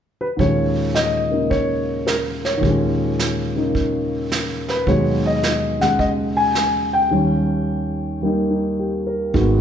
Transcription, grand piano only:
0.21 B4
0.37 D#2 A#2 G#3 C#5
0.42 C#4
0.95 D#5
1.30 C#3 A#3 D#4
1.50 C#5
2.07 A#4
2.45 C#5
2.58 D#2 A#2
2.65 G#3 C#4
3.55 C#3 A#3 D#4
4.69 B4
4.87 D#2 B2 F#3 G#3 C#5
5.26 D#5
5.80 C#3 G#3 F#5
5.99 D#5
6.37 G#5
6.93 G5
7.11 D#2 D#3 G3 C#4
8.22 G3 A#3 D#4
8.50 D#4
8.79 G4
9.07 A#4
9.34 D#3 G#3 B3 F#4

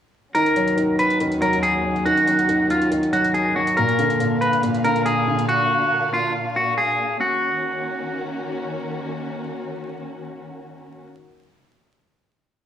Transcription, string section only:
0.35 D#2 D#3 C#4 F#4
3.78 A#2 A#3 D4 F5
7.20 D#3 A#3 C#4 F#4

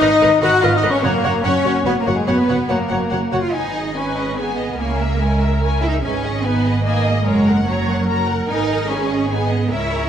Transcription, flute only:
Already playing: D#6
0.44 F#6
0.63 F6
0.77 D#6
0.90 C#6
1.05 A#5
1.46 C#6
1.86 B5
2.00 A#5
2.14 G#5
2.28 B5
2.69 A#5

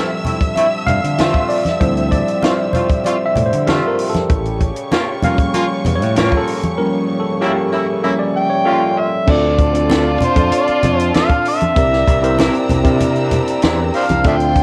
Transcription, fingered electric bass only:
0.89 G2
1.04 D3
1.81 D2
3.37 A2
3.53 D3
4.30 A1
5.87 E2
6.03 A2
9.28 D2
10.22 muted fingered electric bass stroke
10.36 F2
10.69 muted fingered electric bass stroke
10.84 F2
11.77 C2
12.08 C2
12.70 C2
12.85 C3
13.64 E2
14.10 C2
14.25 D2

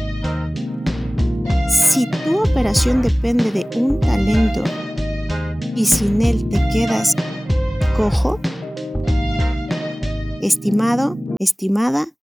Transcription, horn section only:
0.22 D#3 C4 A#4
1.81 G3 D#4 C5
2.75 G3 D#4 C5
4.33 G#3 D#4 C5
5.29 G#3 D#4 C5
6.87 G3 D#4 C5
7.81 G3 D#4 C5
9.39 D#3 C4 A#4

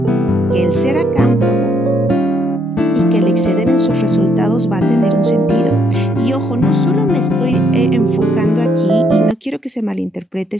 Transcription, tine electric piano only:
Already playing: C3 E3 B3 G4
0.05 A4
0.50 B4
0.96 A#4
1.18 A#2 G#3 C#4
1.41 C5
1.86 C#5
2.09 D#3 G3 C#4
2.99 F3 A3 E4
3.22 C5
3.47 A4
4.11 F3 A3 E4
4.80 E3 G3 D4
5.03 D5
5.26 A#4
5.70 A2 G3 C#4
6.60 D3 F3 C4
7.52 D3 F3 C4
7.76 F#4
8.00 G4
8.20 A4
8.44 G#4
8.66 C5
8.90 E5
9.10 E3 G#3 D4 D5

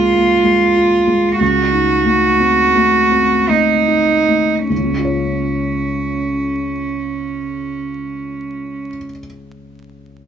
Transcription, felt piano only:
Already playing: C#2 G#3 A#3 F4
0.14 A#3
0.44 G#3
0.76 F4
1.07 G#3
1.40 C#2
1.73 D#4
2.05 A3
2.40 C4
2.76 A3
3.12 C4
3.49 A3
3.88 D#4
4.29 A3
4.70 C#2
4.77 C#3
4.84 G#3
4.91 C#4
4.98 F4
5.05 C#5

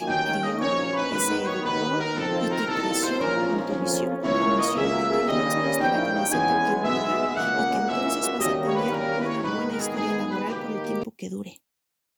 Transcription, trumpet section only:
0.09 G5
0.43 D#5
0.61 C#5
0.96 B4
1.13 B4
1.45 C#5
1.64 B4
1.99 A#4
2.16 A4
2.52 A#4
2.69 A4
3.03 C5
3.20 A#4
4.24 C#5
4.58 D#5
4.76 E5
5.27 D#5
5.80 G5
6.31 G#5
6.83 E5
7.35 F#5
7.88 E5
8.39 D#5
8.67 C#5
8.75 B4
8.94 A#4
9.19 B4
9.28 C#5
9.44 B4
9.70 A#4
9.80 G#4
9.97 G#4
10.31 B4
10.50 G4

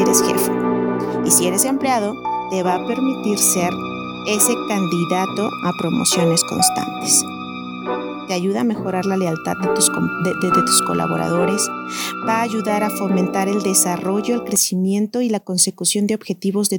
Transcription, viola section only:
Already playing: D4 G4
2.68 D4 F#4
4.40 D4 F#4
6.14 D4 F#4
7.89 D4 F#4
9.64 D4 G4
11.38 D4 G4
13.12 D4 G4

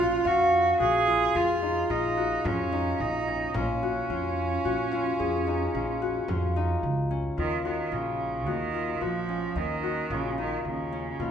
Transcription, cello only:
Already playing: F4
0.26 F#4
0.80 G#4
1.36 F4
1.90 D#4
2.46 C#4
3.00 D#4
3.56 C#4
7.38 D#3
7.64 D#3
7.92 C#3
8.47 D#3
9.01 F3
9.57 D#3
10.12 C#3
10.40 D#3
10.67 C#3
11.21 B2

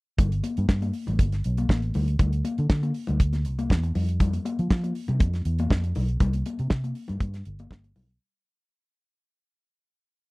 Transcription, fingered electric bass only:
0.19 G1
0.58 G2
0.69 G2
1.08 A1
1.19 G1
1.46 B1
1.69 A1
1.95 D2
2.20 D2
2.59 D3
2.70 D3
3.09 D2
3.20 D2
3.46 C2
3.70 E2
3.96 F2
4.59 F3
4.71 F3
5.09 C3
5.21 F2
5.45 E2
5.71 F2
5.96 B1
6.20 C2
6.59 C3
6.71 C3
7.09 G2
7.21 G2
7.47 G1
7.71 G1
7.96 B1

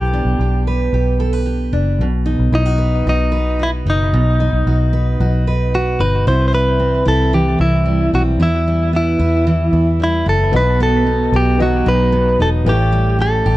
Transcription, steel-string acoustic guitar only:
Already playing: B3
0.13 D4
0.41 G4
0.67 B4
0.94 G4
1.20 A4
1.33 B4
1.46 G4
1.73 D4
2.01 B2
2.26 D#4
2.52 E4
2.66 F#4
2.78 B4
3.07 F#4
3.32 B4
3.59 F#4
3.86 D#4
4.14 B2
4.40 D#4
4.67 F#4
4.93 B4
5.20 F#4
5.47 B4
5.74 F#4
6.00 D#4
6.27 C3 E4
6.53 G3
6.80 C4
7.06 E4
7.33 E3
7.59 C4
7.86 G3
8.14 C4
8.40 E2 E4
8.68 G3
8.93 B3
9.19 E4
9.47 E3
9.73 B3
10.00 G3
10.26 B3
10.53 B2 F#4
10.80 B3
11.06 D#4
11.34 F#4
11.60 F#3
11.86 D#4
12.12 B3
12.40 D#4
12.66 A2 G4
12.92 G3
13.19 C#4
13.46 G4

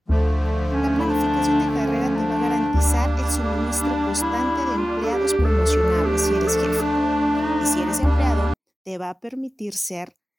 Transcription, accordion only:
0.08 D3 F3 A3
2.73 G3 A#3 D4
5.39 F3 A3 D4
8.02 G3 A#3 D4

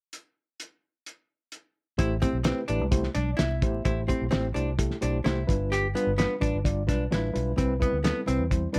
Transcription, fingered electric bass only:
1.99 A1
2.33 B1
2.69 A1
2.81 C2
3.16 B1
3.40 C2
3.62 A1
3.86 A1
4.22 B1
4.34 A1
4.56 C2
5.03 B1
5.26 C2
5.49 G1
6.07 G1
6.42 A1
6.54 G1
6.89 B1
7.12 A1
7.36 B1
7.58 C2
7.93 D2
8.28 C2
8.39 E2

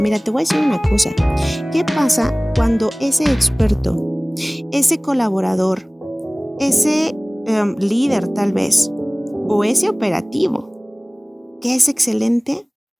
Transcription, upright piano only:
Already playing: E3 B3 C#4 D#4 G#5
1.17 E3 B3 C#4
1.22 F#4 D#5
3.91 E3 B3 C#4
3.96 D#4 G#4
6.01 E4 C#5
6.23 F#4 D#5
6.36 G#4 E5
6.57 E4 C#5
6.67 F#3 G#3 B3
6.71 D4 G#4
8.05 F3 A3 B3
8.10 D4 G4
8.77 D4 B4
8.98 C#4 A4
9.34 B3 G4
9.43 F#3 A3 C#4
9.48 E4 G#4

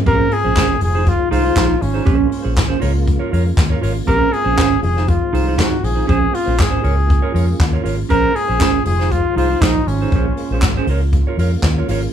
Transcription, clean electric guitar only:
0.06 C#4 G#4 C5
0.44 C#4 G#4 C5
0.55 C#4 G#4 C5
0.70 muted clean electric guitar stroke
0.81 muted clean electric guitar stroke
0.95 D#4 G#4 C5
1.06 muted clean electric guitar stroke
1.19 muted clean electric guitar stroke
1.31 D#4 G#4 C5
1.45 D#4 G#4 C5
1.56 D#4 G#4 C5
1.69 muted clean electric guitar stroke
1.81 muted clean electric guitar stroke
1.94 D#4 G#4 C5
2.05 C#4 G#4 C5
2.19 muted clean electric guitar stroke
2.30 muted clean electric guitar stroke
2.43 C#4 G#4 C5
2.55 muted clean electric guitar stroke
2.68 C#4 G#4 C5
2.80 F4 A#4 C#5
2.94 muted clean electric guitar stroke
3.06 muted clean electric guitar stroke
3.19 F4 A#4 C#5
3.32 F4 A#4 C#5
3.46 muted clean electric guitar stroke
3.58 muted clean electric guitar stroke
3.70 F4 A#4 C#5
3.82 F4 A#4 C#5
3.95 muted clean electric guitar stroke
4.07 C#4 G#4 C5
4.32 muted clean electric guitar stroke
4.44 C#4 G#4 C5
4.56 C#4 G#4 C5
4.71 muted clean electric guitar stroke
4.83 muted clean electric guitar stroke
4.97 D#4 G#4 C5
5.09 muted clean electric guitar stroke
5.21 muted clean electric guitar stroke
5.33 D#4 G#4 C5
5.47 D#4 G#4 C5
5.57 D#4 G#4 C5
5.71 muted clean electric guitar stroke
5.83 muted clean electric guitar stroke
5.95 D#4 G#4 C5
6.07 C#4 G#4 C5
6.21 muted clean electric guitar stroke
6.32 muted clean electric guitar stroke
6.46 C#4 G#4 C5
6.57 muted clean electric guitar stroke
6.70 C#4 G#4 C5
6.82 F4 A#4 C#5
6.97 muted clean electric guitar stroke
7.08 muted clean electric guitar stroke
7.22 F4 A#4 C#5
7.34 F4 A#4 C#5
7.47 muted clean electric guitar stroke
7.60 muted clean electric guitar stroke
7.73 F4 A#4 C#5
7.84 F4 A#4 C#5
7.97 muted clean electric guitar stroke
8.09 C#4 G#4 C5
8.35 muted clean electric guitar stroke
8.48 C#4 G#4 C5
8.60 C#4 G#4 C5
8.74 muted clean electric guitar stroke
8.85 muted clean electric guitar stroke
8.99 D#4 G#4 C5
9.12 muted clean electric guitar stroke
9.25 muted clean electric guitar stroke
9.36 D#4 G#4 C5
9.51 D#4 G#4 C5
9.61 D#4 G#4 C5
9.76 muted clean electric guitar stroke
9.88 muted clean electric guitar stroke
10.02 D#4 G#4 C5
10.14 C#4 G#4 C5
10.28 muted clean electric guitar stroke
10.40 muted clean electric guitar stroke
10.52 C#4 G#4 C5
10.77 C#4 G#4 C5
10.89 F4 A#4 C#5
11.03 muted clean electric guitar stroke
11.14 muted clean electric guitar stroke
11.27 F4 A#4 C#5
11.39 F4 A#4 C#5
11.52 muted clean electric guitar stroke
11.64 muted clean electric guitar stroke
11.78 F4 A#4 C#5
11.89 F4 A#4 C#5
12.03 muted clean electric guitar stroke

